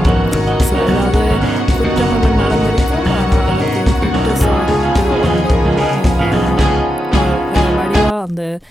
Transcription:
Already playing: B3 C#6
0.04 G#1 F#3 B3 C#4 D#4 F#4 A#4 C#5 F#5 A#5, kick, closed hi-hat
0.31 G#1 F#3 B3 C#4 D#4 A#4, muted clean electric guitar stroke, open hi-hat, high conga
0.47 B3 F#4 A#4 D#5, closed hi-hat
0.60 muted clean electric guitar stroke, kick, snare, closed hi-hat, muted conga
0.74 F#3 B3 C#4 D#4 F#4 A#4 C#5, high conga
0.87 B1 B3 F#4 A#4 C#5, open hi-hat, high conga, low conga
1.02 muted clean electric guitar stroke, closed hi-hat
1.13 F#3 B3 C#4 D#4 A#4, muted clean electric guitar stroke, kick, closed hi-hat, low conga
1.30 G#1 B3 F#4 A#4 C#5
1.40 G#2 F#3 B3 C#4 D#4 F#4 A#4 C#5, open hi-hat, high conga
1.56 muted clean electric guitar stroke, closed hi-hat
1.68 muted clean electric guitar stroke, kick, snare, closed hi-hat, high conga
1.84 D#2 B3 F#4 A#4 D#5
1.94 F#1 F#3 B3 C#4 D#4 F#4 A#4 C#5, open hi-hat, low conga
2.11 G1, muted clean electric guitar stroke, closed hi-hat
2.22 G#1 F#3 B3 C#4 D#4 A#4, muted clean electric guitar stroke, kick, closed hi-hat, muted conga
2.38 B3 F#4 A#4 C#5
2.49 G#1 F#3 B3 C#4 D#4 F#4 A#4 D#5, open hi-hat, high conga
2.65 muted clean electric guitar stroke, closed hi-hat
2.78 kick, snare, closed hi-hat, muted conga
2.92 F#3 B3 C#4 D#4 A#4, muted clean electric guitar stroke, muted conga, high conga
3.05 B1 B3 F#4 A#4 C#5, open hi-hat, high conga, low conga
3.20 muted clean electric guitar stroke, closed hi-hat
3.31 F#3 B3 C#4 D#4 A#4, muted clean electric guitar stroke, kick, closed hi-hat, low conga
3.48 G#1 B3 F#4 A#4 C#5
3.59 G#2 F#3 B3 C#4 D#4 A#4, muted clean electric guitar stroke, open hi-hat, high conga
3.75 muted clean electric guitar stroke, closed hi-hat
3.86 muted clean electric guitar stroke, kick, snare, closed hi-hat, muted conga, high conga
4.02 D#2, muted clean electric guitar stroke
4.13 B1 F#3 B3 C#4 D#4 F#4 A#4 C#5, open hi-hat, low conga
4.29 C2, muted clean electric guitar stroke, closed hi-hat
4.39 C#2 F3 B3 C#4 D#4 F4 G#4 C#5 D#5 F5 G#5 B5 D#6, kick, closed hi-hat
4.67 C#2 F3 B3 C#4 D#4 G#4, muted clean electric guitar stroke, open hi-hat, high conga
4.83 B3 F4 G#4 F5, closed hi-hat
4.95 muted clean electric guitar stroke, kick, snare, closed hi-hat
5.10 F3 B3 C#4 D#4 F4 G#4 D#5, high conga
5.23 D#2 B3 F4 G#4 D#5, snare, open hi-hat, high conga, low conga
5.38 muted clean electric guitar stroke, closed hi-hat
5.49 F3 B3 C#4 D#4 A#4, muted clean electric guitar stroke, kick, closed hi-hat, muted conga, low conga
5.65 C#2 B3 F4 G#4 D#5
5.75 C#3 F3 B3 C#4 D#4 F4 G#4 D#5, open hi-hat, high conga
5.93 muted clean electric guitar stroke, closed hi-hat
6.04 muted clean electric guitar stroke, kick, snare, closed hi-hat, muted conga, high conga
6.19 G#2 B3 F4 G#4 F5, muted conga
6.30 B1 F3 B3 C#4 D#4 F4 G#4 D#5, open hi-hat, low conga
6.46 C2, muted clean electric guitar stroke, closed hi-hat
6.57 C#2 F3 B3 C#4 D#4 F4 G#4 D#5 G#5, kick, snare, crash
7.11 C#2 F3 B3 C#4 D#4 F4 G#4 F5 G#5, kick, snare
7.54 C#2 F3 B3 C#4 D#4 F4 G#4 B4 D#5 G#5, kick, snare
7.93 C#2 F3 B3 C#4 D#4 F4 G#4 D#5 G#5, kick, snare

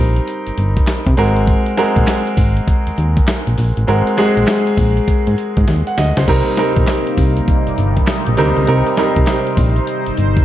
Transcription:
Already playing: A#1 G3 C4 D#4 A#4
0.16 closed hi-hat
0.28 closed hi-hat
0.47 G1, closed hi-hat
0.58 G1, closed hi-hat
0.77 kick, closed hi-hat
0.87 snare, clap, closed hi-hat
1.06 C3, kick, closed hi-hat
1.17 G#1 G#3 C4 F#4 A#4, open hi-hat
1.36 closed hi-hat
1.47 kick, closed hi-hat
1.66 closed hi-hat
1.77 G#3 C4 F#4 A#4, snare, closed hi-hat
1.96 A#1, kick, closed hi-hat
2.07 snare, clap, closed hi-hat
2.27 closed hi-hat
2.37 G#1, kick, open hi-hat
2.57 closed hi-hat
2.68 kick, closed hi-hat
2.87 D#2, closed hi-hat
2.98 D#2, closed hi-hat
3.17 kick, closed hi-hat
3.27 snare, clap, closed hi-hat
3.47 A#1, closed hi-hat
3.58 A#1, open hi-hat
3.77 A1, closed hi-hat
3.87 G#1 G#3 C4 F#4 A#4, closed hi-hat
4.07 closed hi-hat
4.17 G#3 C4 F#4 G#4, snare, closed hi-hat
4.37 A#1, closed hi-hat
4.47 snare, clap, closed hi-hat
4.67 closed hi-hat
4.77 A#1, kick, open hi-hat
4.97 closed hi-hat
5.08 kick, closed hi-hat
5.27 G#2, closed hi-hat
5.38 closed hi-hat
5.57 G#2, kick, closed hi-hat
5.68 D#2, snare, closed hi-hat
5.87 F#5, closed hi-hat
5.98 D2 D#5, snare, open hi-hat
6.17 C#2 C5, snare, closed hi-hat
6.28 C2 C3 G3 A#3 C4 D#4 A#4, kick, closed hi-hat, crash
6.46 closed hi-hat
6.57 G3 C4 D#4 A#4, snare, closed hi-hat
6.77 A#1, kick, closed hi-hat
6.87 snare, clap, closed hi-hat
7.07 closed hi-hat
7.17 C2, kick, open hi-hat
7.37 closed hi-hat
7.48 kick, closed hi-hat
7.67 G1, closed hi-hat
7.78 G1, closed hi-hat
7.97 kick, closed hi-hat
8.07 snare, clap, closed hi-hat
8.26 A#1, closed hi-hat
8.37 D2 G3 C4 D#4 A#4, open hi-hat
8.57 C#2, closed hi-hat
8.67 C2 G3 C4 D#4 A#4 C5, closed hi-hat
8.86 closed hi-hat
8.97 G3 C4 D#4 A#4, snare, closed hi-hat
9.16 C2, kick, closed hi-hat
9.27 snare, clap, closed hi-hat
9.47 closed hi-hat
9.57 A#1, kick, open hi-hat
9.76 closed hi-hat
9.87 closed hi-hat
10.06 G1, closed hi-hat
10.17 G1, closed hi-hat
10.37 kick, closed hi-hat

